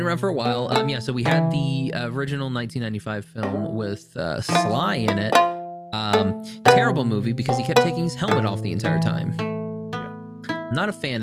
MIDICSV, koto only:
0, 0, Header, 1, 2, 480
1, 0, Start_track
1, 0, Tempo, 1081081
1, 82, Time_signature, 4, 2, 24, 8
1, 3921, Tempo, 1113173
1, 4934, End_track
2, 0, Start_track
2, 0, Title_t, "Koto"
2, 0, Program_c, 0, 107
2, 0, Note_on_c, 0, 47, 50
2, 557, Note_on_c, 0, 52, 50
2, 559, Note_off_c, 0, 47, 0
2, 1992, Note_on_c, 0, 53, 53
2, 1998, Note_off_c, 0, 52, 0
2, 2954, Note_on_c, 0, 48, 57
2, 3439, Note_off_c, 0, 53, 0
2, 3676, Note_on_c, 0, 45, 51
2, 3680, Note_off_c, 0, 48, 0
2, 3927, Note_on_c, 0, 52, 41
2, 4161, Note_on_c, 0, 57, 37
2, 4394, Note_on_c, 0, 59, 37
2, 4636, Note_on_c, 0, 64, 36
2, 4883, Note_off_c, 0, 52, 0
2, 4934, Note_off_c, 0, 45, 0
2, 4934, Note_off_c, 0, 57, 0
2, 4934, Note_off_c, 0, 59, 0
2, 4934, Note_off_c, 0, 64, 0
2, 4934, End_track
0, 0, End_of_file